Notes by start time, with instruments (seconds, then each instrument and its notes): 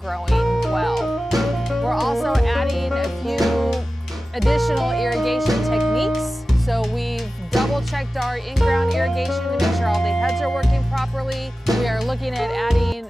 Already playing: fingered electric bass D#2
0.28 fingered electric bass A#1, tenor saxophone A#4, kick, ride
0.62 tenor saxophone D#4, ride
0.83 tenor saxophone A#4
0.97 ride
1.01 tenor saxophone D#4
1.18 tenor saxophone F4
1.31 fingered electric bass A#1, tenor saxophone C#4, snare, ride
1.53 tenor saxophone F4
1.66 tenor saxophone C#4, ride
1.86 tenor saxophone D#4
2.00 tenor saxophone A#3, ride
2.20 tenor saxophone D#4
2.35 fingered electric bass D#2, tenor saxophone A#3, kick, ride
2.55 tenor saxophone C#4
2.69 tenor saxophone F3, ride
2.90 tenor saxophone C#4
3.04 tenor saxophone F3, ride
3.24 tenor saxophone A#3
3.38 fingered electric bass D#2, tenor saxophone A#3, snare, ride
3.73 ride
4.08 snare, ride
4.42 fingered electric bass A#1, tenor saxophone A#4, kick, ride
4.77 tenor saxophone F4, ride
5.12 tenor saxophone D#4, snare, ride
5.45 fingered electric bass A#1, snare, ride
5.49 tenor saxophone D#4
5.80 ride
6.15 ride
6.49 fingered electric bass A#1, kick, ride
6.84 ride
7.18 ride
7.52 fingered electric bass A#1, snare, ride
7.87 ride
8.22 ride
8.56 fingered electric bass F2, kick, ride
8.60 tenor saxophone A#4
8.91 tenor saxophone F4, ride
9.25 tenor saxophone C#4, ride
9.59 fingered electric bass F2, snare, ride
9.63 tenor saxophone F4
9.94 ride
10.29 ride
10.63 fingered electric bass A#1, kick, ride
10.97 ride
11.32 ride
11.66 fingered electric bass A#1, snare, ride
12.01 ride
12.36 tenor saxophone A#4, ride
12.70 fingered electric bass F2, kick, ride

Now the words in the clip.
growing well. We're also adding a few additional irrigation techniques. So we've double checked our in-ground irrigation to make sure all the heads are working properly. We are looking at adding